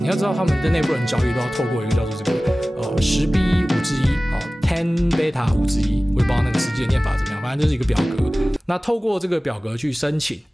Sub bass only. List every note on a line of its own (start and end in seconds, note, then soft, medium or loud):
2.98 3.52 D1 loud
3.91 3.97 E1 soft
4.04 4.38 E1 medium
4.99 5.11 F#1 medium
5.48 6.37 G1 loud
6.77 6.82 G1 soft
6.90 7.23 G1 medium
7.84 7.97 A1 medium
8.34 8.56 C#1 loud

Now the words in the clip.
你要知道他们的内部人交易都要透过一个叫做这个 呃十 B 五之一，好 ten beta 五之一，我也不知道那个实际的念法怎么样，反正就是一个表格。那透过这个表格去申请。